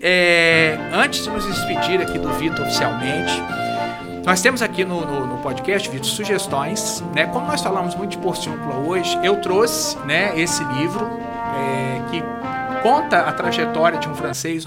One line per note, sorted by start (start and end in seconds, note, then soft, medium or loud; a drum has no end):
0.51 0.93 A#1 medium
0.51 0.75 F5 loud
0.51 0.75 F6 medium
0.51 concert bass drum medium
0.51 crash medium
0.75 0.84 A#2 medium
0.75 0.86 A#3 medium
0.75 0.84 D4 medium
0.75 0.86 D4 medium
0.75 0.86 F4 medium
0.75 0.99 C5 loud
0.75 0.83 C6 medium
0.75 snare medium
1.00 1.42 F2 medium
1.00 1.26 D5 medium
1.00 1.06 D6 medium
1.00 concert bass drum medium
1.00 snare medium
1.14 snare medium
1.26 1.35 A#2 medium
1.26 1.35 A#3 medium
1.26 1.35 D4 medium
1.26 1.35 F4 medium
1.26 1.49 D#5 loud
1.26 1.49 D#6 medium
1.26 snare medium
1.50 1.92 A#1 loud
1.50 1.96 F5 loud
1.50 1.96 F6 loud
1.50 concert bass drum loud
1.50 snare medium
1.64 snare medium
1.74 1.84 A#2 loud
1.74 1.85 A#3 medium
1.74 1.83 D4 loud
1.74 1.85 D4 medium
1.74 1.85 F4 medium
1.74 snare medium
2.00 2.41 F2 loud
2.00 2.11 F5 loud
2.00 2.06 F6 loud
2.00 concert bass drum medium
2.00 snare medium
2.13 snare medium
2.24 2.34 A#2 loud
2.24 2.34 A#3 medium
2.24 2.34 D4 loud
2.24 2.34 D4 medium
2.24 2.34 F4 medium
2.24 2.36 D#5 loud
2.24 2.30 D#6 loud
2.24 snare medium
2.49 2.91 A#1 loud
2.49 2.96 F5 loud
2.49 2.96 F6 loud
2.49 concert bass drum loud
2.49 crash soft
2.74 2.84 A#2 loud
2.74 2.83 A#3 medium
2.74 2.83 D4 loud
2.74 2.84 D4 loud
2.74 2.83 F4 medium
2.74 snare medium
2.99 3.41 F2 loud
2.99 3.45 G5 loud
2.99 3.45 G6 loud
2.99 concert bass drum medium
2.99 snare medium
3.12 snare medium
3.24 3.33 A#2 medium
3.24 3.33 A#3 medium
3.24 3.33 D4 medium
3.24 3.33 D4 loud
3.24 3.33 F4 medium
3.24 snare medium
3.48 3.90 A#1 loud
3.48 4.19 F5 loud
3.48 4.19 F6 loud
3.48 concert bass drum medium
3.48 snare medium
3.62 snare medium
3.74 3.83 A#2 medium
3.74 3.84 A#3 medium
3.74 3.84 D4 medium
3.74 3.83 D4 loud
3.74 3.84 F4 medium
3.74 snare medium
3.99 4.40 F2 loud
3.99 concert bass drum medium
3.99 snare medium
4.11 snare medium
4.24 4.32 A#2 medium
4.24 4.33 A#3 medium
4.24 4.33 D4 medium
4.24 4.33 F4 medium
4.24 snare medium
4.48 4.89 A#1 medium
4.48 4.94 F3 medium
4.48 4.95 F4 medium
4.48 concert bass drum medium
4.48 snare medium
4.48 crash soft
4.73 4.83 F4 soft
4.73 4.83 A#4 soft
4.73 4.83 D5 soft
4.73 snare soft
4.85 snare soft
4.97 5.39 F2 medium
4.97 5.44 D4 medium
4.97 5.44 D5 medium
4.97 concert bass drum medium
4.97 snare medium
5.23 5.32 F4 soft
5.23 5.32 A#4 soft
5.23 5.32 D5 soft
5.23 snare soft
5.35 snare soft
5.47 5.89 A#1 medium
5.47 5.82 C4 medium
5.47 5.83 C4 medium
5.47 5.82 C5 medium
5.47 concert bass drum medium
5.47 snare medium
5.72 5.81 G4 soft
5.72 5.81 C5 soft
5.72 5.81 D#5 soft
5.72 snare soft
5.84 5.90 A#3 medium
5.84 5.97 A#4 medium
5.84 snare medium
5.97 6.38 A#1 medium
5.97 6.20 A3 medium
5.97 6.09 A3 medium
5.97 6.08 A4 medium
5.97 concert bass drum medium
5.97 snare medium
6.21 6.45 G3 medium
6.21 6.33 G4 medium
6.21 6.31 G4 soft
6.21 6.31 C5 soft
6.21 6.31 D#5 soft
6.21 snare soft
6.47 6.88 A1 medium
6.47 6.96 A3 medium
6.47 6.93 A3 medium
6.47 6.93 A4 medium
6.47 concert bass drum medium
6.47 snare medium
6.72 6.81 F4 medium
6.72 6.81 C5 soft
6.72 6.81 D#5 soft
6.72 snare soft
6.84 snare soft
6.96 7.38 A1 medium
6.96 8.41 F3 medium
6.96 8.42 F4 medium
6.96 concert bass drum medium
6.96 snare medium
7.22 7.31 F4 soft
7.22 7.31 C5 medium
7.22 7.31 D#5 soft
7.22 snare soft
7.34 snare soft
7.46 7.83 A1 medium
7.46 concert bass drum medium
7.46 snare medium
7.71 7.80 F4 soft
7.71 7.80 C5 soft
7.71 7.80 D#5 soft
7.71 snare soft
7.83 snare soft
7.95 8.37 A1 medium
7.95 concert bass drum medium
7.95 snare medium
8.20 8.29 F4 soft
8.20 8.29 C5 soft
8.20 8.29 D#5 medium
8.20 snare soft
8.45 8.87 A#1 medium
8.45 8.91 A#3 medium
8.45 8.92 A#3 medium
8.45 8.92 A#4 medium
8.45 concert bass drum medium
8.45 snare medium
8.45 crash soft
8.70 8.79 F4 soft
8.70 8.79 A#4 medium
8.70 8.79 D5 soft
8.70 snare soft
8.83 snare soft
8.94 9.37 F2 medium
8.94 9.41 F4 medium
8.94 9.42 F4 medium
8.94 9.45 F5 medium
8.94 concert bass drum medium
8.94 snare medium
9.20 9.29 F4 medium
9.20 9.29 A#4 medium
9.20 9.29 D5 medium
9.20 snare medium
9.33 snare soft
9.44 9.86 A#1 medium
9.44 9.79 D#4 medium
9.44 9.82 D#4 medium
9.44 9.80 D#5 medium
9.44 concert bass drum medium
9.44 snare medium
9.70 9.79 F#4 medium
9.70 9.79 A#4 medium
9.70 9.79 D#5 medium
9.70 snare soft
9.82 9.87 D4 medium
9.82 9.93 D4 medium
9.82 9.88 D5 medium
9.82 snare medium
9.94 10.36 A#1 medium
9.94 10.05 C4 medium
9.94 10.18 C4 medium
9.94 10.18 C5 medium
9.94 concert bass drum medium
9.94 snare medium
10.19 10.30 A#3 medium
10.19 10.28 F#4 medium
10.19 10.28 A#4 medium
10.19 10.31 A#4 medium
10.19 10.28 D#5 medium
10.19 snare soft
10.44 10.86 A#1 medium
10.44 10.90 D4 medium
10.44 10.91 D4 medium
10.44 10.91 D5 medium
10.44 concert bass drum medium
10.44 snare medium
10.69 10.78 F4 medium
10.69 10.78 A#4 medium
10.69 10.78 D5 medium
10.69 snare medium
10.82 snare medium
10.94 11.36 F2 medium
10.94 12.39 A#3 medium
10.94 12.11 A#3 medium
10.94 12.43 A#4 medium
10.94 concert bass drum medium
10.94 snare medium
11.19 11.28 F4 medium
11.19 11.28 A#4 medium
11.19 11.28 D5 medium
11.19 snare soft
11.32 snare medium
11.44 11.85 A#1 medium
11.44 concert bass drum medium
11.44 snare medium
11.69 11.78 F4 medium
11.69 11.78 A#4 medium
11.69 11.78 D5 medium
11.93 12.35 F2 medium
11.93 concert bass drum medium
11.93 snare medium
12.18 12.27 F4 medium
12.18 12.27 A#4 medium
12.18 12.27 D5 medium
12.42 12.85 A#1 medium
12.42 12.66 C4 loud
12.42 12.66 C4 medium
12.42 12.67 C5 medium
12.42 concert bass drum medium
12.42 snare medium
12.42 crash soft
12.68 12.79 C4 medium
12.68 12.91 C4 loud
12.68 12.77 F4 medium
12.68 12.77 A4 medium
12.68 12.80 C5 medium
12.68 12.77 D#5 medium
12.68 snare soft
12.81 snare medium
12.93 13.35 A#1 medium
12.93 13.16 D4 medium
12.93 13.05 D4 loud
12.93 13.16 D5 medium
12.93 concert bass drum medium
12.93 snare medium
13.18 13.29 C4 medium
13.18 13.41 C4 loud
13.18 13.27 F4 medium
13.18 13.27 A4 medium
13.18 13.30 C5 medium
13.18 13.27 D#5 medium
13.18 snare soft
13.30 snare medium
13.42 13.84 A#1 medium
13.42 13.89 A#3 loud
13.42 13.89 A#3 medium
13.42 13.89 A#4 loud
13.42 concert bass drum medium
13.42 snare medium
13.67 13.77 F4 medium
13.67 13.76 A#4 medium
13.67 13.76 D5 medium
13.67 snare medium
13.80 snare soft
13.92 14.33 F2 medium
13.92 14.03 D4 loud
13.92 14.04 D4 medium
13.92 14.17 D5 medium
13.92 concert bass drum medium
13.92 snare medium
14.17 14.33 F4 loud
14.17 14.26 F4 medium
14.17 14.29 F4 medium
14.17 14.26 A#4 medium
14.17 14.26 D5 medium
14.17 14.28 F5 medium
14.17 snare medium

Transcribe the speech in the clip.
é, antes de nos despedir aqui do Vitor oficialmente, Nós temos aqui no, no, no, podcast, Vitor, sugestões. Né? Como nós falamos muito de porciúncula hoje, eu trouxe né, esse livro é, que conta a trajetória de um francês